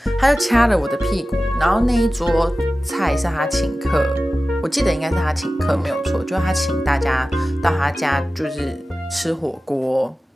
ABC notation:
X:1
M:4/4
L:1/16
Q:1/4=95
K:Gblyd
V:1 name="Soft synth lead"
B z2 e z d d z d3 z B z c z | B z2 e z d d z d3 z B z d z | B z2 e z d d z d3 z B z c z | B z2 c z e f z f3 z c z c z |]
V:2 name="Marimba"
z2 [FGB]2 z2 [FGB]2 z2 [FGB]2 z2 [FGB]2 | z2 [DFB]2 z2 [DFB]2 z2 [DFB]2 z2 [DFc]2 | z2 [DEG]2 z2 [DEG]2 z2 [DEG]2 z2 [DEG]2 | z2 [CFA]2 z2 [CFB]2 z2 [CFB]2 z2 [CFA]2 |]
V:3 name="FM bass" clef=bass
G,,,2 z B,,,2 z A,,, z G,,,3 F,,,3 G,,,2 | D,,2 z C,,2 z B,,, z D,,3 D,,2 z B,,, z | E,,2 z F,,2 z E,, z E,,3 D,,3 E,,2 | F,,2 z F,,2 z E,, z F,,3 F,,2 z D,, z |]